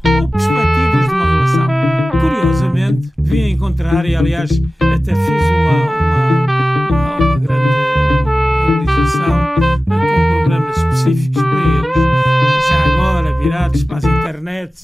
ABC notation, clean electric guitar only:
X:1
M:4/4
L:1/16
Q:"Swing 16ths" 1/4=101
K:Cmix
V:1 name="Clean electric guitar" clef=bass
E,2 z D,2 z D,2 z2 E,2 D, D, E,2 | E,2 z D,2 z D,2 z2 E,2 D, D, E,2 | E,2 z D,2 z D,2 z2 E,2 z D, E,2 | E,2 z D,2 z D,2 z2 E,2 D, D, E,2 |
E,2 z D,2 z D,2 z2 E,2 D, D, E,2 | E,2 z D,2 z D,2 z2 E,2 D, D, E,2 |]